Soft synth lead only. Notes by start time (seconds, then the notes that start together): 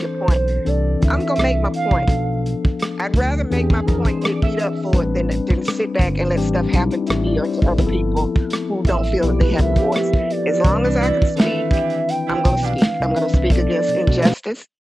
Already playing: C5
0.68 D5
1.04 E5
1.75 F5
9.60 E5
10.31 D5
11.39 E5
12.10 G5
12.65 F5
13.16 E5
13.52 D5
14.23 F5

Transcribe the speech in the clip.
your point. I'm gonna make my point. I'd rather make my point and get beat up for it than, than sit back and let stuff happen to me or to other people who don't feel that they have a voice. As long as I can speak, I'm going to speak. I'm going to speak against injustice